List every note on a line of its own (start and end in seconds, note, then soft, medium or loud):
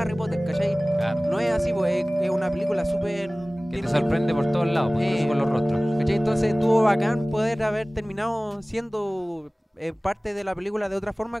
0.00 0.49 G2 medium
0.00 0.42 D3 medium
0.00 0.16 F3 soft
0.00 0.31 B4 medium
0.27 0.53 F3 soft
0.32 0.52 C5 medium
0.53 2.13 D3 medium
0.53 0.60 D5 medium
0.60 0.66 D5 medium
0.66 0.73 D5 medium
0.73 0.80 D5 medium
0.80 1.24 F3 soft
0.80 0.87 D5 medium
0.87 0.95 D5 medium
0.95 1.01 D5 medium
1.01 1.09 D5 medium
1.07 1.51 B3 soft
1.07 1.17 D5 medium
1.17 1.24 D5 medium
1.24 1.31 D5 medium
1.31 1.78 F4 medium
1.31 1.38 D5 medium
1.38 1.45 D5 medium
1.45 1.52 D5 medium
1.52 1.59 D5 medium
1.59 2.06 F3 soft
1.59 1.66 D5 medium
1.66 1.73 D5 medium
1.73 1.80 D5 medium
1.80 1.86 D5 medium
1.86 1.93 D5 medium
1.91 2.34 B3 medium
1.91 2.00 D5 medium
2.00 2.08 D5 medium
2.08 2.16 D5 medium
2.16 2.62 F3 soft
2.16 2.25 D5 medium
2.25 2.32 D5 medium
2.32 2.38 D5 medium
2.38 2.46 D5 medium
2.46 2.90 B3 soft
2.46 2.53 D5 medium
2.53 2.60 D5 medium
2.60 2.67 D5 medium
2.67 2.74 D5 medium
2.73 3.18 F3 soft
2.73 2.81 D5 medium
2.81 2.89 D5 medium
2.89 2.97 D5 medium
3.01 3.47 F4 soft
3.30 3.75 F3 soft
3.58 3.86 B3 soft
3.86 3.96 D3 medium
3.86 3.94 A3 soft
3.86 3.94 F4 soft
3.86 3.93 A4 soft
3.86 3.94 D5 soft
3.86 3.93 F5 soft
3.93 4.06 D3 soft
3.93 4.02 A3 soft
3.93 4.02 F4 soft
3.93 4.00 A4 soft
3.93 4.01 D5 soft
3.93 4.01 F5 soft
4.00 4.11 A3 soft
4.00 4.09 F4 soft
4.00 4.06 A4 soft
4.00 4.08 D5 soft
4.00 4.07 F5 soft
4.06 4.15 D3 medium
4.06 4.16 F4 soft
4.06 4.12 A4 soft
4.06 4.15 D5 soft
4.06 4.15 F5 soft
4.11 4.25 D3 soft
4.11 4.20 A3 soft
4.11 4.19 A4 soft
4.15 4.23 F4 soft
4.15 4.22 D5 soft
4.15 4.22 F5 soft
4.19 4.28 A3 soft
4.19 4.26 A4 soft
4.19 4.29 D5 soft
4.19 4.29 F5 soft
4.23 4.34 D3 soft
4.23 4.31 F4 soft
4.23 4.33 A4 soft
4.28 4.37 A3 soft
4.28 4.38 F4 soft
4.28 4.37 D5 soft
4.28 4.36 F5 soft
4.33 4.44 D3 soft
4.33 4.40 A4 soft
4.33 4.44 D5 soft
4.33 4.44 F5 soft
4.37 4.46 A3 soft
4.37 4.44 F4 soft
4.37 4.47 A4 soft
4.44 4.53 D3 medium
4.44 4.56 A3 soft
4.44 4.50 F4 soft
4.44 4.54 A4 soft
4.44 4.52 D5 soft
4.44 4.51 F5 soft
4.50 4.62 D3 soft
4.50 4.58 F4 soft
4.50 4.61 A4 soft
4.50 4.60 D5 soft
4.50 4.59 F5 soft
4.56 4.64 A3 soft
4.56 4.65 F4 soft
4.56 4.66 F5 soft
4.60 4.72 D3 soft
4.60 4.68 A4 soft
4.60 4.67 D5 soft
4.64 4.73 A3 soft
4.64 4.72 F4 soft
4.64 4.76 D5 soft
4.64 4.74 F5 soft
4.68 4.82 D3 soft
4.68 4.75 A4 soft
4.72 4.81 A3 soft
4.72 4.80 F4 soft
4.72 4.83 A4 soft
4.72 4.83 D5 soft
4.72 4.82 F5 soft
4.80 4.92 D3 soft
4.80 4.90 A3 soft
4.80 4.87 F4 soft
4.80 4.88 A4 soft
4.80 4.90 D5 soft
4.80 4.89 F5 soft
4.87 4.98 A3 soft
4.87 4.95 F4 soft
4.87 4.95 A4 soft
4.87 4.98 D5 soft
4.87 4.96 F5 soft
4.92 5.00 D3 soft
4.92 5.01 F4 soft
4.92 5.02 A4 soft
4.96 5.06 A3 soft
4.96 5.05 D5 soft
4.96 5.02 F5 soft
5.00 5.10 D3 medium
5.00 5.08 F4 soft
5.00 5.09 A4 soft
5.00 5.09 F5 soft
5.05 5.14 A3 soft
5.05 5.15 F4 soft
5.05 5.16 A4 soft
5.05 5.13 D5 soft
5.05 5.16 F5 soft
5.10 5.20 D3 soft
5.10 5.21 D5 soft
5.14 5.23 A3 soft
5.14 5.22 F4 soft
5.14 5.22 A4 soft
5.14 5.22 F5 soft
5.20 5.29 D3 soft
5.20 5.32 A3 soft
5.20 5.30 F4 soft
5.20 5.28 A4 soft
5.20 5.29 D5 soft
5.20 5.29 F5 soft
5.28 5.37 D3 soft
5.28 5.40 A3 soft
5.28 5.38 F4 soft
5.28 5.35 A4 soft
5.28 5.37 D5 soft
5.28 5.36 F5 soft
5.35 5.47 D3 medium
5.35 5.45 F4 soft
5.35 5.42 A4 soft
5.35 5.44 D5 soft
5.35 5.43 F5 soft
5.40 5.49 A3 soft
5.40 5.49 A4 soft
5.40 5.51 D5 soft
5.40 5.51 F5 soft
5.45 5.55 D3 soft
5.45 5.57 A3 soft
5.45 5.52 F4 soft
5.49 5.60 F4 soft
5.49 5.55 A4 soft
5.49 5.59 D5 soft
5.49 5.58 F5 soft
5.55 5.64 D3 medium
5.55 5.65 A3 soft
5.55 5.61 A4 soft
5.55 5.65 F5 soft
5.59 5.67 F4 soft
5.59 5.68 A4 soft
5.59 5.66 D5 soft
5.64 5.75 D3 medium
5.64 5.74 A3 soft
5.64 5.75 F4 soft
5.64 5.76 A4 soft
5.64 5.74 D5 soft
5.64 5.72 F5 soft
5.72 5.83 D3 soft
5.72 5.84 A3 soft
5.72 5.82 F4 soft
5.72 5.84 A4 soft
5.72 5.81 D5 soft
5.72 5.79 F5 soft
5.79 5.92 D3 medium
5.79 5.89 F4 soft
5.79 5.87 D5 soft
5.79 5.86 F5 soft
5.84 5.92 A3 soft
5.84 5.92 A4 soft
5.84 5.94 D5 soft
5.84 5.92 F5 soft
5.89 6.01 D3 medium
5.89 6.01 A3 soft
5.89 5.95 F4 soft
5.89 6.00 A4 soft
5.89 5.99 F5 soft
5.94 6.02 F4 soft
5.94 6.02 D5 soft
5.99 6.11 D3 soft
5.99 6.10 A3 soft
5.99 6.09 F4 soft
5.99 6.06 A4 soft
5.99 6.08 D5 soft
5.99 6.07 F5 soft
6.06 6.18 A3 soft
6.06 6.17 F4 soft
6.06 6.13 A4 soft
6.06 6.16 D5 soft
6.06 6.14 F5 soft
6.11 6.21 D3 soft
6.11 6.19 A4 soft
6.11 6.21 F5 soft
6.16 6.28 A3 soft
6.16 6.25 F4 soft
6.16 6.25 A4 soft
6.16 6.25 D5 soft
6.21 6.31 D3 soft
6.21 6.28 F5 soft
6.25 6.38 A3 soft
6.25 6.31 F4 soft
6.25 6.32 A4 soft
6.25 6.33 D5 soft
6.25 6.34 F5 soft
6.31 6.41 D3 soft
6.31 6.39 F4 soft
6.31 6.39 A4 soft
6.31 6.40 D5 soft
6.31 6.41 F5 soft
6.38 6.51 D3 soft
6.38 6.45 A3 soft
6.38 6.46 F4 soft
6.38 6.46 A4 soft
6.38 6.47 D5 soft
6.38 6.48 F5 soft
6.45 6.54 A3 soft
6.45 6.53 F4 soft
6.45 6.52 A4 soft
6.45 6.54 D5 soft
6.45 6.56 F5 soft
6.51 6.60 D3 medium
6.51 6.63 A3 soft
6.51 6.61 F4 soft
6.51 6.59 A4 soft
6.51 6.62 D5 soft
6.56 6.65 A4 soft
6.56 6.63 F5 soft
6.60 6.70 D3 soft
6.60 6.71 A3 soft
6.60 6.69 F4 soft
6.60 6.70 D5 soft
6.60 6.70 F5 soft
6.65 6.75 F4 soft
6.65 6.71 A4 soft
6.70 6.80 D3 soft
6.70 6.79 A3 soft
6.70 6.78 A4 soft
6.70 6.77 D5 soft
6.70 6.78 F5 soft
6.75 6.88 A3 soft
6.75 6.83 F4 soft
6.75 6.84 A4 soft
6.75 6.85 D5 soft
6.75 6.85 F5 soft
6.80 6.90 D3 soft
6.80 6.90 F4 soft
6.84 6.96 A3 soft
6.84 6.92 A4 soft
6.84 6.92 D5 soft
6.84 6.92 F5 soft
6.90 7.00 D3 medium
6.90 6.98 F4 soft
6.90 6.98 A4 soft
6.90 7.00 D5 soft
6.90 7.00 F5 soft
6.96 7.05 D3 soft
6.96 7.05 A3 soft
6.96 7.05 F4 soft
6.96 7.05 A4 soft
6.96 7.05 D5 soft
6.96 7.05 F5 soft